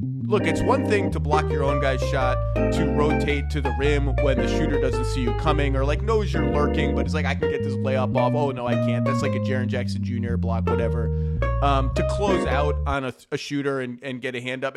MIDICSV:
0, 0, Header, 1, 4, 480
1, 0, Start_track
1, 0, Key_signature, -3, "major"
1, 0, Tempo, 540054
1, 30, Time_signature, 4, 2, 24, 8
1, 11498, End_track
2, 0, Start_track
2, 0, Title_t, "Hollow-body jazz guitar"
2, 0, Program_c, 0, 26
2, 1183, Note_on_c, 0, 67, 90
2, 1324, Note_off_c, 0, 67, 0
2, 1336, Note_on_c, 0, 70, 83
2, 1480, Note_off_c, 0, 70, 0
2, 1495, Note_on_c, 0, 74, 88
2, 1795, Note_off_c, 0, 74, 0
2, 1796, Note_on_c, 0, 72, 90
2, 1950, Note_off_c, 0, 72, 0
2, 1965, Note_on_c, 0, 74, 77
2, 2270, Note_off_c, 0, 74, 0
2, 2273, Note_on_c, 0, 75, 97
2, 2429, Note_off_c, 0, 75, 0
2, 2458, Note_on_c, 0, 77, 81
2, 2753, Note_off_c, 0, 77, 0
2, 2757, Note_on_c, 0, 79, 101
2, 2911, Note_off_c, 0, 79, 0
2, 2933, Note_on_c, 0, 78, 89
2, 3234, Note_off_c, 0, 78, 0
2, 3246, Note_on_c, 0, 80, 103
2, 3396, Note_off_c, 0, 80, 0
2, 3424, Note_on_c, 0, 77, 74
2, 3715, Note_on_c, 0, 74, 90
2, 3721, Note_off_c, 0, 77, 0
2, 3871, Note_off_c, 0, 74, 0
2, 3902, Note_on_c, 0, 72, 72
2, 4200, Note_off_c, 0, 72, 0
2, 4210, Note_on_c, 0, 70, 88
2, 4359, Note_off_c, 0, 70, 0
2, 4382, Note_on_c, 0, 69, 85
2, 4679, Note_off_c, 0, 69, 0
2, 4686, Note_on_c, 0, 68, 84
2, 4836, Note_off_c, 0, 68, 0
2, 4871, Note_on_c, 0, 67, 72
2, 5778, Note_off_c, 0, 67, 0
2, 6600, Note_on_c, 0, 70, 87
2, 7202, Note_off_c, 0, 70, 0
2, 7267, Note_on_c, 0, 74, 80
2, 7698, Note_off_c, 0, 74, 0
2, 7753, Note_on_c, 0, 75, 98
2, 8044, Note_off_c, 0, 75, 0
2, 8053, Note_on_c, 0, 73, 99
2, 8199, Note_off_c, 0, 73, 0
2, 8225, Note_on_c, 0, 72, 85
2, 8519, Note_off_c, 0, 72, 0
2, 9486, Note_on_c, 0, 70, 92
2, 10083, Note_off_c, 0, 70, 0
2, 10152, Note_on_c, 0, 73, 89
2, 10580, Note_off_c, 0, 73, 0
2, 10635, Note_on_c, 0, 75, 98
2, 10924, Note_off_c, 0, 75, 0
2, 10935, Note_on_c, 0, 73, 98
2, 11079, Note_off_c, 0, 73, 0
2, 11123, Note_on_c, 0, 72, 98
2, 11300, Note_off_c, 0, 72, 0
2, 11498, End_track
3, 0, Start_track
3, 0, Title_t, "Tonewheel organ"
3, 0, Program_c, 1, 16
3, 346, Note_on_c, 1, 60, 73
3, 350, Note_on_c, 1, 62, 68
3, 354, Note_on_c, 1, 63, 70
3, 358, Note_on_c, 1, 70, 86
3, 362, Note_on_c, 1, 67, 72
3, 958, Note_off_c, 1, 60, 0
3, 960, Note_off_c, 1, 62, 0
3, 962, Note_off_c, 1, 63, 0
3, 964, Note_off_c, 1, 70, 0
3, 966, Note_off_c, 1, 67, 0
3, 2274, Note_on_c, 1, 57, 82
3, 2277, Note_on_c, 1, 60, 71
3, 2277, Note_on_c, 1, 63, 67
3, 2282, Note_on_c, 1, 67, 72
3, 2288, Note_on_c, 1, 69, 88
3, 2883, Note_off_c, 1, 57, 0
3, 2884, Note_off_c, 1, 63, 0
3, 2885, Note_off_c, 1, 60, 0
3, 2887, Note_off_c, 1, 67, 0
3, 2890, Note_off_c, 1, 69, 0
3, 3880, Note_on_c, 1, 55, 74
3, 3885, Note_on_c, 1, 58, 69
3, 3887, Note_on_c, 1, 62, 67
3, 3892, Note_on_c, 1, 65, 69
3, 3896, Note_on_c, 1, 70, 86
3, 4166, Note_off_c, 1, 55, 0
3, 4168, Note_off_c, 1, 58, 0
3, 4169, Note_off_c, 1, 62, 0
3, 4172, Note_off_c, 1, 65, 0
3, 4174, Note_off_c, 1, 70, 0
3, 5635, Note_on_c, 1, 56, 76
3, 5638, Note_on_c, 1, 62, 69
3, 5640, Note_on_c, 1, 59, 69
3, 5641, Note_on_c, 1, 65, 70
3, 5646, Note_on_c, 1, 70, 87
3, 6243, Note_off_c, 1, 56, 0
3, 6245, Note_off_c, 1, 62, 0
3, 6246, Note_off_c, 1, 59, 0
3, 6246, Note_off_c, 1, 65, 0
3, 6249, Note_off_c, 1, 70, 0
3, 10902, Note_on_c, 1, 55, 85
3, 10908, Note_on_c, 1, 60, 75
3, 10908, Note_on_c, 1, 63, 78
3, 10917, Note_on_c, 1, 65, 78
3, 10921, Note_on_c, 1, 70, 96
3, 11051, Note_off_c, 1, 55, 0
3, 11054, Note_off_c, 1, 60, 0
3, 11054, Note_off_c, 1, 63, 0
3, 11059, Note_off_c, 1, 65, 0
3, 11060, Note_off_c, 1, 70, 0
3, 11498, End_track
4, 0, Start_track
4, 0, Title_t, "Tonewheel organ"
4, 0, Program_c, 2, 16
4, 23, Note_on_c, 2, 48, 93
4, 182, Note_off_c, 2, 48, 0
4, 189, Note_on_c, 2, 46, 59
4, 344, Note_on_c, 2, 43, 69
4, 350, Note_off_c, 2, 46, 0
4, 489, Note_off_c, 2, 43, 0
4, 499, Note_on_c, 2, 43, 95
4, 972, Note_off_c, 2, 43, 0
4, 986, Note_on_c, 2, 39, 96
4, 1455, Note_off_c, 2, 39, 0
4, 1466, Note_on_c, 2, 36, 92
4, 1936, Note_off_c, 2, 36, 0
4, 1947, Note_on_c, 2, 33, 88
4, 2416, Note_off_c, 2, 33, 0
4, 2430, Note_on_c, 2, 36, 95
4, 2898, Note_off_c, 2, 36, 0
4, 2911, Note_on_c, 2, 38, 89
4, 3379, Note_off_c, 2, 38, 0
4, 3396, Note_on_c, 2, 34, 96
4, 3862, Note_off_c, 2, 34, 0
4, 3875, Note_on_c, 2, 31, 94
4, 4341, Note_off_c, 2, 31, 0
4, 4351, Note_on_c, 2, 32, 90
4, 4819, Note_off_c, 2, 32, 0
4, 4832, Note_on_c, 2, 34, 89
4, 5300, Note_off_c, 2, 34, 0
4, 5311, Note_on_c, 2, 36, 95
4, 5779, Note_off_c, 2, 36, 0
4, 5797, Note_on_c, 2, 38, 86
4, 6262, Note_off_c, 2, 38, 0
4, 6271, Note_on_c, 2, 41, 98
4, 6570, Note_off_c, 2, 41, 0
4, 6592, Note_on_c, 2, 41, 44
4, 6673, Note_off_c, 2, 41, 0
4, 6750, Note_on_c, 2, 44, 91
4, 7218, Note_off_c, 2, 44, 0
4, 7222, Note_on_c, 2, 47, 101
4, 7525, Note_off_c, 2, 47, 0
4, 7542, Note_on_c, 2, 47, 41
4, 7625, Note_off_c, 2, 47, 0
4, 7703, Note_on_c, 2, 46, 94
4, 8173, Note_off_c, 2, 46, 0
4, 8183, Note_on_c, 2, 44, 99
4, 8653, Note_off_c, 2, 44, 0
4, 8662, Note_on_c, 2, 43, 100
4, 9132, Note_off_c, 2, 43, 0
4, 9145, Note_on_c, 2, 41, 104
4, 9613, Note_off_c, 2, 41, 0
4, 9622, Note_on_c, 2, 39, 100
4, 10092, Note_off_c, 2, 39, 0
4, 10103, Note_on_c, 2, 34, 94
4, 10573, Note_off_c, 2, 34, 0
4, 10588, Note_on_c, 2, 36, 95
4, 10887, Note_off_c, 2, 36, 0
4, 10908, Note_on_c, 2, 36, 41
4, 10989, Note_off_c, 2, 36, 0
4, 11066, Note_on_c, 2, 38, 100
4, 11498, Note_off_c, 2, 38, 0
4, 11498, End_track
0, 0, End_of_file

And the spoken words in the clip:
look, it's one thing to block your own guy's shot, to rotate to the rim when the shooter doesn't see you coming or like knows you're lurking, but he's like, I can get this layup off. Oh no, I can't. That's like a Jaren Jackson Jr. block, whatever. Um, to close out on a, a shooter and, and get a hand up.